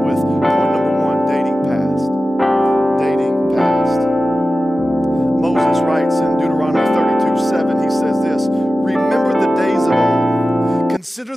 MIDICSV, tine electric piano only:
0, 0, Header, 1, 2, 480
1, 0, Start_track
1, 0, Key_signature, -1, "major"
1, 0, Tempo, 789474
1, 262, Time_signature, 4, 2, 24, 8
1, 6668, End_track
2, 0, Start_track
2, 0, Title_t, "Tine electric piano"
2, 0, Program_c, 0, 4
2, 0, Control_c, 0, 64, 127
2, 0, Note_on_c, 0, 53, 76
2, 0, Note_on_c, 0, 60, 73
2, 0, Note_on_c, 0, 62, 77
2, 0, Note_on_c, 0, 64, 76
2, 0, Note_on_c, 0, 69, 91
2, 222, Note_off_c, 0, 53, 0
2, 225, Note_off_c, 0, 60, 0
2, 227, Note_off_c, 0, 62, 0
2, 229, Note_off_c, 0, 64, 0
2, 232, Note_off_c, 0, 69, 0
2, 252, Note_on_c, 0, 55, 86
2, 256, Note_on_c, 0, 60, 75
2, 261, Note_on_c, 0, 62, 78
2, 267, Note_on_c, 0, 65, 76
2, 270, Control_c, 0, 64, 0
2, 271, Note_on_c, 0, 69, 94
2, 365, Control_c, 0, 64, 127
2, 1170, Note_off_c, 0, 55, 0
2, 1173, Note_off_c, 0, 60, 0
2, 1175, Note_off_c, 0, 62, 0
2, 1178, Note_off_c, 0, 65, 0
2, 1180, Note_off_c, 0, 69, 0
2, 1453, Note_on_c, 0, 55, 84
2, 1458, Note_on_c, 0, 60, 76
2, 1463, Note_on_c, 0, 62, 78
2, 1468, Note_on_c, 0, 65, 76
2, 1473, Note_on_c, 0, 67, 92
2, 2143, Note_off_c, 0, 55, 0
2, 2145, Note_off_c, 0, 60, 0
2, 2148, Note_off_c, 0, 62, 0
2, 2150, Note_off_c, 0, 65, 0
2, 2153, Note_off_c, 0, 67, 0
2, 2171, Note_on_c, 0, 53, 89
2, 2176, Note_on_c, 0, 60, 77
2, 2182, Note_on_c, 0, 62, 77
2, 2186, Note_on_c, 0, 64, 79
2, 2190, Control_c, 0, 64, 0
2, 2193, Note_on_c, 0, 69, 91
2, 2279, Control_c, 0, 64, 127
2, 3090, Note_off_c, 0, 53, 0
2, 3093, Note_off_c, 0, 60, 0
2, 3096, Note_off_c, 0, 62, 0
2, 3098, Note_off_c, 0, 64, 0
2, 3101, Note_off_c, 0, 69, 0
2, 3374, Note_on_c, 0, 53, 87
2, 3379, Note_on_c, 0, 60, 76
2, 3383, Note_on_c, 0, 62, 76
2, 3388, Note_on_c, 0, 64, 77
2, 3393, Note_on_c, 0, 69, 89
2, 4063, Note_off_c, 0, 53, 0
2, 4066, Note_off_c, 0, 60, 0
2, 4068, Note_off_c, 0, 62, 0
2, 4070, Note_off_c, 0, 64, 0
2, 4073, Note_off_c, 0, 69, 0
2, 4094, Note_on_c, 0, 45, 90
2, 4099, Note_on_c, 0, 55, 84
2, 4103, Note_on_c, 0, 60, 82
2, 4107, Note_on_c, 0, 62, 81
2, 4111, Control_c, 0, 64, 0
2, 4111, Note_on_c, 0, 65, 80
2, 4116, Note_on_c, 0, 69, 94
2, 4216, Control_c, 0, 64, 127
2, 5012, Note_off_c, 0, 45, 0
2, 5014, Note_off_c, 0, 55, 0
2, 5016, Note_off_c, 0, 60, 0
2, 5018, Note_off_c, 0, 62, 0
2, 5020, Note_off_c, 0, 65, 0
2, 5023, Note_off_c, 0, 69, 0
2, 5443, Note_on_c, 0, 74, 65
2, 5447, Note_on_c, 0, 69, 56
2, 5538, Note_off_c, 0, 74, 0
2, 5540, Note_off_c, 0, 69, 0
2, 5544, Note_on_c, 0, 72, 68
2, 5548, Note_on_c, 0, 67, 60
2, 5675, Note_off_c, 0, 72, 0
2, 5677, Note_off_c, 0, 67, 0
2, 5683, Note_on_c, 0, 69, 71
2, 5687, Note_on_c, 0, 64, 62
2, 5910, Note_off_c, 0, 69, 0
2, 5912, Note_off_c, 0, 64, 0
2, 5925, Note_on_c, 0, 65, 62
2, 5929, Note_on_c, 0, 60, 52
2, 6012, Note_off_c, 0, 60, 0
2, 6014, Note_on_c, 0, 53, 87
2, 6019, Note_on_c, 0, 60, 78
2, 6024, Note_on_c, 0, 62, 78
2, 6029, Note_on_c, 0, 64, 81
2, 6030, Control_c, 0, 64, 0
2, 6034, Note_on_c, 0, 69, 94
2, 6146, Control_c, 0, 64, 127
2, 6151, Note_off_c, 0, 65, 0
2, 6668, Note_off_c, 0, 53, 0
2, 6668, Note_off_c, 0, 60, 0
2, 6668, Note_off_c, 0, 62, 0
2, 6668, Note_off_c, 0, 64, 0
2, 6668, Note_off_c, 0, 69, 0
2, 6668, End_track
0, 0, End_of_file